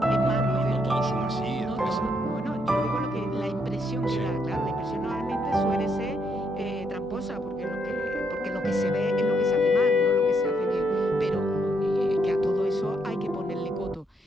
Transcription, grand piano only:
0.02 C2 E5 E6
0.25 D4
0.46 F#3
0.69 A3
0.90 F#4 D5 A5 D6
1.14 A3
1.36 F#4
1.58 A3
1.79 F#3 C5 A5 C6
2.03 A3
2.24 D4
2.46 A3
2.68 B1 D5 B5 D6
2.90 D4
3.13 G3
3.35 D4
3.59 C2
3.80 E4
4.03 G3 B4 B5
4.27 C4
4.52 D2 A4 F#5 A5
4.77 E4
5.02 F#3
5.11 B5
5.22 A5
5.26 B3
5.31 G5
5.43 A5
5.52 G1 G2 G4 D5 G5
5.80 D4
6.06 G3
6.32 B3
6.58 G3
6.84 B3
7.11 G3
7.37 B3
7.63 G3
7.90 B3
8.15 D4
8.41 B3
8.64 G2
8.88 D3
9.12 G3
9.33 B3
9.57 D4
9.79 G4
10.01 D4
10.23 B3
10.45 D4
10.67 B3
10.90 G3
11.11 D3
11.33 G2
11.54 D3
11.76 G3
11.97 B3
12.17 F4
12.40 B3
12.62 G3
12.83 D3
13.06 G3
13.28 F4
13.49 B3
13.69 G3
13.91 C2

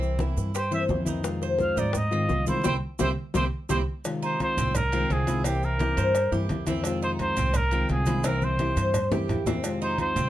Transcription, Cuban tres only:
Already playing: C4
0.20 E4
0.55 G4
0.72 C5
1.07 D#4
1.43 C5
1.77 D#4
2.13 F4
2.48 E4
2.64 C4 E4 G4
3.00 C4 E4 G4
3.35 C4 E4 G4
3.70 C4 E4 G4
4.23 D#4
4.58 C4
4.75 D#4
4.93 C4
5.28 E4
5.45 C4
5.80 G4
5.98 C5
6.32 G4
6.68 C4
7.02 D#4
7.37 C4
7.54 D#4
7.73 C4
8.07 E4
8.25 C4
8.60 G4
8.77 C5
9.12 G4
9.47 C4
9.82 D#4
10.16 C4

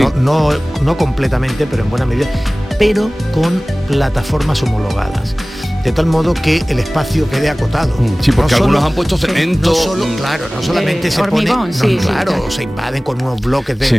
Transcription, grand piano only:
0.02 D4 E4 G4 B4
0.39 D4 E4 G4 B4
0.88 D4 E4 G4 B4
1.97 B3 D4 G4 B4
2.34 B3 D4 G4 B4
2.83 B3 D4 G4 B4
3.92 B3 D4 G4 B4
4.29 B3 D4 G4 B4
4.78 B3 D4 G4 D5
5.88 D4 E4 G4 B4
6.24 D4 E4 G4 B4
6.73 D4 E4 G4 D5
7.83 B3 D4 F#4 B4
8.19 B3 D4 F#4 B4
8.68 B3 D4 F#4 B4
9.78 A3 C#4 E4 A4
10.02 A3 C#4 E4 B4
10.51 A3 C#4 E4 F#4
11.48 A3 D4 F#4 A4
11.97 A3 D4 F#4 B4
12.46 A3 D4 F#4 B4
13.19 F#5

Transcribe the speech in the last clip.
no, no, no completamente, pero en buena medida, pero con plataformas homologadas, de tal modo que el espacio quede acotado. Sí, porque No solo- algunos han puesto cemento. no solo, mm, claro, no solamente se hormigón, pone, no, sí, sí, claro, claro. se invaden con unos bloques de, Sí.